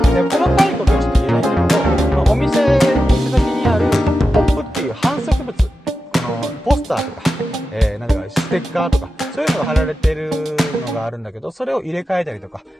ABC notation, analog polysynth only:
X:1
M:4/4
L:1/16
Q:1/4=108
K:Bb
V:1 name="Analog polysynth"
[F,_DB]2 z [_A,Fc] z2 [A,F_d] z2 [F,DB] [A,Fc] z [F,DB]2 z2 | z16 | z16 | z16 |
z16 |]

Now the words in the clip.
で、細かいことはちょっと言えないんだけど、まあお店、店先にあるポップっていう反則物、このポスターとか、えー、なんだか、ステッカーとか、そういうのが貼られてるのがあるんだけど、それを入れ替えたりとか、